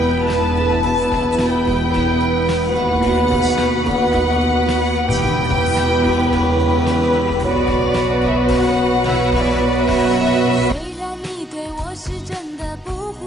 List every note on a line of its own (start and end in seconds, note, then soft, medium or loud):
0.00 0.12 E1 soft
0.00 0.13 E2 soft
0.00 0.66 B3 soft
0.00 1.46 B3 soft
0.00 0.65 E4 soft
0.00 0.65 B4 soft
0.00 1.46 B4 soft
0.00 0.26 G5 medium
0.26 1.35 E1 soft
0.26 1.36 E2 soft
0.26 1.47 A5 medium
0.67 1.88 B3 soft
0.67 1.88 E4 soft
0.67 1.87 B4 soft
1.49 2.56 E1 soft
1.49 2.56 E2 soft
1.49 2.68 B3 soft
1.49 2.68 B4 soft
1.49 2.71 G5 medium
1.91 2.68 B3 soft
1.91 2.69 E4 soft
1.91 2.69 B4 soft
2.69 3.76 D#2 soft
2.69 3.09 B3 soft
2.69 3.72 B3 soft
2.69 3.09 F#4 soft
2.69 3.87 B4 soft
2.69 3.10 B4 soft
2.69 3.87 F#5 medium
3.10 4.26 B3 soft
3.10 4.26 F#4 soft
3.10 4.27 B4 soft
3.89 4.94 D#2 soft
3.89 4.80 B3 soft
3.89 4.80 B4 soft
3.89 5.07 F#5 medium
4.28 5.07 B3 soft
4.28 5.07 F#4 soft
4.28 5.07 B4 soft
5.08 6.13 E1 medium
5.08 6.23 E2 soft
5.08 6.13 E2 soft
5.08 6.23 B3 soft
5.08 5.48 B3 soft
5.08 5.47 E4 soft
5.08 5.48 G4 soft
5.08 5.48 B4 soft
5.08 6.23 B4 soft
5.08 6.27 G5 medium
5.49 6.63 B3 soft
5.49 6.63 E4 soft
5.49 6.63 G4 soft
5.49 6.63 B4 soft
6.26 7.30 E1 soft
6.26 7.30 E2 soft
6.26 7.43 B3 soft
6.26 7.45 B4 medium
6.26 7.43 B4 soft
6.65 7.44 B3 soft
6.65 7.44 E4 soft
6.65 7.43 G4 soft
6.65 7.43 B4 soft
7.44 8.49 B1 medium
7.44 8.49 B2 medium
7.44 8.60 F#3 soft
7.44 7.85 B3 soft
7.44 7.84 F#4 soft
7.44 7.85 F#4 soft
7.44 8.60 B4 soft
7.44 7.83 B4 soft
7.44 8.29 D5 medium
7.85 9.00 B3 soft
7.85 9.00 F#4 soft
7.85 8.99 B4 soft
8.28 8.37 E5 medium
8.37 8.46 D5 medium
8.45 8.54 C5 medium
8.54 8.62 D5 medium
8.62 9.68 B1 medium
8.62 9.68 B2 medium
8.62 10.72 F#3 soft
8.62 10.72 B4 soft
8.62 9.40 F#5 medium
9.02 10.21 B3 soft
9.02 10.21 F#4 soft
9.02 10.20 B4 soft
9.40 9.82 D5 medium
9.82 10.72 B1 medium
9.82 10.72 B2 soft
9.82 10.72 E5 medium
10.23 10.72 B3 soft
10.23 10.72 F#4 soft
10.23 10.72 B4 soft